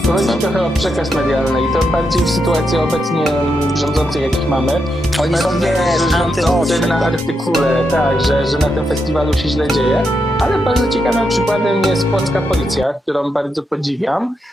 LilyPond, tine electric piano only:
\new Staff \with { instrumentName = "Tine electric piano" } { \time 6/8 \key a \minor \tempo 4. = 56 <d a e' f' c''>4. <a, a c' g' c''>4. | <bes, aes bes des' c''>4. <e b fis' g' d''>4. | <d a e' f' c''>4. <a, a c' g' c''>4. | <bes, bes des' aes' c''>4. <e b d' fis' g'>4. |
<d a e' f' c''>4. <a, a c' g' b'>4. | <bes, f des' aes' c''>4. <a, e cis' g' bes'>4. | }